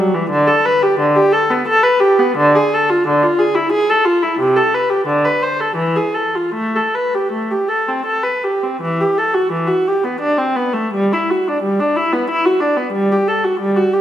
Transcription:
0.00 0.14 F#3 medium
0.15 0.31 E3 medium
0.30 0.47 D3 medium
0.47 0.64 A4 medium
0.66 0.82 B4 medium
0.82 0.99 G4 medium
0.99 1.15 D3 medium
1.16 1.32 G4 medium
1.33 1.49 A4 medium
1.50 1.66 B3 medium
1.68 1.84 A4 medium
1.83 2.01 B4 medium
2.00 2.18 G4 medium
2.19 2.37 B3 medium
2.37 2.54 D3 medium
2.55 2.72 G#4 medium
2.74 2.90 A4 medium
2.90 3.06 F4 medium
3.07 3.22 D3 medium
3.23 3.39 F4 medium
3.39 3.55 G#4 medium
3.55 3.72 E4 medium
3.72 3.88 G#4 medium
3.90 4.06 A4 medium
4.05 4.22 F4 medium
4.22 4.39 E4 medium
4.39 4.56 C3 medium
4.56 4.73 A4 medium
4.74 4.90 B4 medium
4.90 5.07 G4 medium
5.06 5.23 D3 medium
5.25 5.41 B4 medium
5.42 5.59 C5 medium
5.61 5.77 A4 medium
5.75 5.93 E3 medium
5.96 6.13 G#4 soft
6.14 6.33 A4 soft
6.35 6.54 F4 soft
6.54 6.74 A3 medium
6.75 6.94 A4 soft
6.95 7.13 B4 soft
7.15 7.33 G4 soft
7.32 7.50 A3 soft
7.51 7.69 G4 soft
7.68 7.87 A4 soft
7.88 8.06 C4 soft
8.06 8.24 A4 medium
8.23 8.43 B4 soft
8.44 8.63 G4 soft
8.63 8.81 C4 soft
8.81 8.98 E3 medium
9.00 9.17 G4 medium
9.18 9.35 A4 medium
9.34 9.52 F#4 medium
9.52 9.69 E3 medium
9.68 9.85 F#4 medium
9.87 10.04 G4 medium
10.04 10.21 B3 soft
10.20 10.37 D4 medium
10.38 10.56 C4 medium
10.56 10.74 B3 medium
10.73 10.92 A3 medium
10.93 11.11 G3 medium
11.13 11.29 E4 medium
11.30 11.47 F#4 soft
11.48 11.64 D4 medium
11.62 11.79 G3 medium
11.80 11.97 D4 medium
11.96 12.13 E4 medium
12.13 12.30 B3 medium
12.30 12.46 E4 medium
12.46 12.62 F#4 medium
12.60 12.78 D4 medium
12.77 12.94 B3 medium
12.92 13.10 G3 medium
13.12 13.29 G4 medium
13.28 13.45 A4 medium
13.44 13.61 F#4 medium
13.60 13.77 G3 medium
13.76 13.94 F#4 medium
13.93 14.01 G4 medium

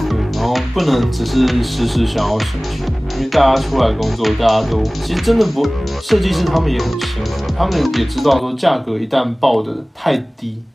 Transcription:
0.00 6.86 B3 medium
0.00 0.07 D#4 medium
0.00 6.70 A#4 medium
0.00 6.53 D#5 medium
0.00 5.64 G#5 medium
0.10 0.45 G#1 medium
0.10 0.27 F#4 medium
0.10 kick loud
0.33 open hi-hat loud
0.56 kick loud
0.56 clap loud
0.80 open hi-hat loud
0.93 1.24 A#1 medium
0.93 0.99 F#4 medium
1.03 1.11 F#4 medium
1.03 kick loud
1.16 open hi-hat medium
1.26 1.47 G#1 medium
1.26 open hi-hat loud
1.49 1.83 G#1 medium
1.49 kick loud
1.49 clap loud
1.72 open hi-hat loud
1.85 1.93 G#1 loud
1.95 2.29 G#1 medium
1.95 kick loud
2.18 open hi-hat loud
2.41 kick loud
2.41 clap loud
2.54 2.75 G#1 loud
2.64 open hi-hat loud
2.78 2.99 F#1 medium
2.87 kick loud
3.01 3.22 F#1 medium
3.10 open hi-hat loud
3.33 kick loud
3.33 clap loud
3.47 3.78 G#1 medium
3.56 open hi-hat loud
3.80 4.14 G#1 medium
3.80 kick loud
4.03 open hi-hat loud
4.25 kick loud
4.25 clap loud
4.49 open hi-hat loud
4.62 5.06 G#1 medium
4.72 kick loud
4.85 open hi-hat medium
4.95 open hi-hat loud
5.08 5.40 G#1 loud
5.18 kick loud
5.18 clap loud
5.41 open hi-hat loud
5.64 5.98 C#2 medium
5.64 8.39 C#4 medium
5.64 5.81 G#4 loud
5.64 kick loud
5.64 closed hi-hat medium
5.87 open hi-hat loud
6.01 closed hi-hat soft
6.10 kick loud
6.10 clap loud
6.10 closed hi-hat medium
6.18 8.39 G#4 medium
6.24 6.45 C#2 loud
6.33 open hi-hat loud
6.40 closed hi-hat medium
6.47 6.68 B1 medium
6.47 6.61 F4 medium
6.47 closed hi-hat soft
6.53 8.39 F5 medium
6.53 8.39 G#5 medium
6.53 kick loud
6.53 closed hi-hat medium
6.70 6.91 B1 medium
6.79 6.88 F4 medium
6.79 open hi-hat loud
6.93 6.99 F4 medium
6.93 closed hi-hat medium
7.02 kick loud
7.02 clap loud
7.02 closed hi-hat medium
7.16 7.47 C#2 medium
7.26 open hi-hat loud
7.39 closed hi-hat medium
7.49 7.83 C#2 loud
7.49 kick loud
7.49 closed hi-hat medium
7.72 open hi-hat loud
7.85 8.00 D#4 medium
7.85 closed hi-hat medium
7.95 kick loud
7.95 clap loud
7.95 closed hi-hat medium
8.18 8.27 C#4 medium
8.18 open hi-hat loud
8.25 closed hi-hat medium
8.31 8.39 D#2 medium
8.31 8.38 C#4 medium
8.31 closed hi-hat medium

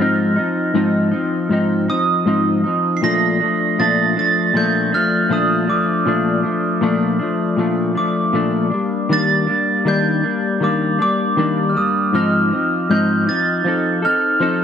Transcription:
0.00 0.37 G#2 medium
0.00 0.37 F3 medium
0.00 0.37 C4 loud
0.00 0.35 D#4 loud
0.00 1.09 F6 medium
0.36 0.73 F3 soft
0.36 0.74 C4 soft
0.36 0.74 D#4 medium
0.74 1.12 G#2 medium
0.74 1.12 F3 loud
0.74 1.12 C4 loud
0.74 1.10 D#4 loud
1.11 1.49 F3 soft
1.11 1.51 C4 medium
1.11 1.50 D#4 medium
1.49 1.88 G#2 medium
1.49 1.88 F3 medium
1.49 1.89 C4 medium
1.49 1.87 D#4 medium
1.88 2.26 F3 soft
1.88 2.26 C4 medium
1.88 2.26 D#4 medium
1.88 2.99 D#6 loud
2.26 2.64 G#2 medium
2.26 2.64 F3 medium
2.26 2.65 C4 medium
2.26 2.63 D#4 medium
2.64 3.02 F3 soft
2.64 3.03 C4 soft
2.64 3.02 D#4 medium
2.97 3.03 C7 medium
3.02 3.40 A#2 medium
3.02 3.40 F3 medium
3.02 3.41 A3 loud
3.02 3.39 D4 medium
3.02 3.81 A#6 loud
3.40 3.79 F3 soft
3.40 3.79 A3 medium
3.40 3.78 D4 medium
3.79 4.16 A#2 medium
3.79 4.17 F3 medium
3.79 4.17 A3 medium
3.79 4.15 D4 loud
3.79 4.18 A6 loud
4.16 4.54 F3 soft
4.16 4.55 A3 medium
4.16 4.54 D4 medium
4.16 4.56 A6 loud
4.54 4.92 A#2 medium
4.54 4.92 F3 medium
4.54 4.93 A3 medium
4.54 4.91 D4 medium
4.54 4.94 G6 loud
4.92 5.29 F3 soft
4.92 5.30 A3 medium
4.92 5.30 D4 medium
4.92 5.32 F6 loud
5.29 5.67 A#2 medium
5.29 5.68 F3 medium
5.29 5.67 A3 medium
5.29 5.66 D4 loud
5.29 5.70 D#6 loud
5.67 6.06 F3 soft
5.67 6.06 A3 soft
5.67 6.05 D4 medium
5.67 7.96 D6 medium
6.06 6.44 A#2 medium
6.06 6.44 F3 medium
6.06 6.43 A3 medium
6.06 6.42 D4 loud
6.43 6.81 F3 soft
6.43 6.82 A3 medium
6.43 6.81 D4 medium
6.81 7.19 A#2 loud
6.81 7.20 F3 loud
6.81 7.20 A3 loud
6.81 7.18 D4 loud
7.19 7.57 F3 medium
7.19 7.58 A3 medium
7.19 7.57 D4 medium
7.57 7.95 A#2 medium
7.57 7.96 F3 medium
7.57 7.96 A3 medium
7.57 7.94 D4 medium
7.95 8.33 F3 soft
7.95 8.34 A3 soft
7.95 8.33 D4 medium
7.95 8.68 D6 medium
8.33 8.71 A#2 medium
8.33 8.72 F3 medium
8.33 8.72 A3 loud
8.33 8.69 D4 loud
8.70 9.09 G3 soft
8.70 9.10 A#3 medium
8.70 9.09 D4 medium
9.09 9.47 D#3 medium
9.09 9.48 G3 medium
9.09 9.48 A#3 loud
9.09 9.46 D4 loud
9.09 9.89 A6 loud
9.47 9.85 G3 medium
9.47 9.85 A#3 medium
9.47 9.85 D4 medium
9.85 10.23 D#3 medium
9.85 10.24 G3 medium
9.85 10.24 A#3 medium
9.85 10.22 D4 loud
9.85 10.65 G6 loud
10.23 10.61 G3 soft
10.23 10.62 A#3 medium
10.23 10.61 D4 medium
10.60 10.99 D#3 medium
10.60 11.00 G3 medium
10.60 10.99 A#3 medium
10.60 10.98 D4 medium
10.60 11.01 D6 loud
10.99 11.36 G3 soft
10.99 11.37 A#3 medium
10.99 11.37 D4 medium
10.99 11.72 D6 loud
11.37 11.75 D#3 medium
11.37 11.75 G3 medium
11.37 11.75 A#3 medium
11.37 11.73 D4 loud
11.69 11.76 F6 medium
11.75 12.14 G3 soft
11.75 12.14 A#3 medium
11.75 12.13 D4 medium
11.75 12.15 D#6 medium
12.13 12.51 G#2 medium
12.13 12.52 F3 medium
12.13 12.52 C4 loud
12.13 12.50 D#4 medium
12.13 12.92 F6 loud
12.51 12.89 F3 soft
12.51 12.90 C4 medium
12.51 12.89 D#4 medium
12.90 13.27 G#2 medium
12.90 13.28 F3 medium
12.90 13.28 C4 medium
12.90 13.26 D#4 medium
12.90 13.29 G6 loud
13.27 13.63 F3 soft
13.27 13.65 C4 soft
13.27 13.65 D#4 medium
13.27 14.38 A6 medium
13.65 14.03 F3 medium
13.65 14.04 C4 medium
13.65 14.03 D#4 medium
13.65 14.01 A4 medium
14.02 14.40 C4 soft
14.02 14.41 D#4 medium
14.02 14.41 A4 medium
14.02 14.64 F6 loud
14.40 14.64 F3 medium
14.40 14.64 C4 loud
14.40 14.64 D#4 loud
14.40 14.64 A4 loud

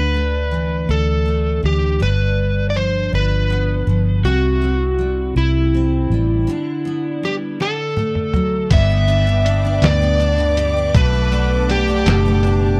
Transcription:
0.00 0.85 D2 medium
0.00 3.27 D3 medium
0.00 0.14 A3 soft
0.00 0.89 D4 medium
0.00 0.93 B4 medium
0.14 1.24 A3 soft
0.51 1.62 E3 soft
0.89 1.60 D2 medium
0.89 2.00 D4 soft
0.89 1.61 A4 medium
1.26 2.08 A3 soft
1.63 1.99 D2 medium
1.63 2.08 E3 soft
1.63 1.99 G4 medium
2.00 3.09 G1 medium
2.00 4.24 G2 medium
2.00 3.11 D4 soft
2.00 2.70 B4 medium
2.70 2.76 D5 soft
2.74 3.86 F3 soft
2.74 3.14 C5 medium
3.13 3.84 G1 medium
3.13 4.24 D4 soft
3.13 4.22 B4 medium
3.50 4.32 B3 soft
3.87 4.22 G1 medium
3.87 4.32 F3 soft
4.24 5.32 C2 medium
4.24 6.47 C3 medium
4.24 5.35 E4 medium
4.24 5.37 F#4 medium
4.62 5.73 C4 medium
4.99 6.11 G3 soft
5.36 6.07 C2 medium
5.36 6.48 E4 soft
5.36 7.93 E4 medium
5.74 6.56 C4 soft
6.10 6.45 A1 medium
6.10 6.56 G3 soft
6.47 7.60 D3 medium
6.47 9.07 D4 medium
6.85 7.67 B3 soft
7.23 7.68 G3 soft
7.23 7.35 G4 medium
7.60 9.27 D3 medium
7.60 8.68 A4 medium
7.60 snare soft
7.96 8.79 A3 soft
7.96 high tom medium
8.15 mid tom soft
8.34 8.79 F#3 soft
8.34 mid tom medium
8.71 9.79 G1 loud
8.71 9.81 G2 medium
8.71 9.07 B3 medium
8.71 10.92 B4 medium
8.71 10.92 D5 soft
8.71 9.87 E5 loud
8.71 10.92 G5 medium
8.71 12.79 D6 medium
8.71 kick loud
8.71 closed hi-hat medium
8.71 crash medium
8.90 9.46 B3 soft
9.08 9.82 B3 medium
9.08 9.64 D4 medium
9.08 closed hi-hat medium
9.27 10.38 D3 medium
9.45 10.01 B3 medium
9.45 10.19 D4 medium
9.45 closed hi-hat medium
9.65 10.19 D4 medium
9.82 10.90 D2 medium
9.82 10.94 G2 medium
9.82 10.94 B3 medium
9.82 10.99 D5 loud
9.82 snare loud
9.82 closed hi-hat medium
10.02 10.57 B3 medium
10.20 11.68 D4 medium
10.20 10.76 D4 medium
10.20 closed hi-hat medium
10.38 10.95 D3 medium
10.57 11.13 B3 medium
10.57 11.02 G4 medium
10.57 closed hi-hat medium
10.77 11.32 D4 medium
10.94 12.02 B1 loud
10.94 12.05 B2 medium
10.94 11.31 A3 medium
10.94 12.79 B4 medium
10.94 11.72 B4 loud
10.94 12.79 F#5 medium
10.94 12.79 A5 medium
10.94 kick loud
10.94 closed hi-hat medium
11.13 11.69 A3 medium
11.32 12.06 A3 medium
11.32 11.86 D4 medium
11.32 closed hi-hat medium
11.69 12.25 A3 medium
11.69 12.42 D4 medium
11.69 12.79 G4 medium
11.69 closed hi-hat medium
11.88 12.43 D4 medium
12.06 12.79 F#1 loud
12.06 12.79 B2 medium
12.06 12.79 A3 medium
12.06 snare loud
12.06 closed hi-hat medium
12.26 12.79 A3 medium
12.43 12.79 D4 medium
12.43 closed hi-hat medium

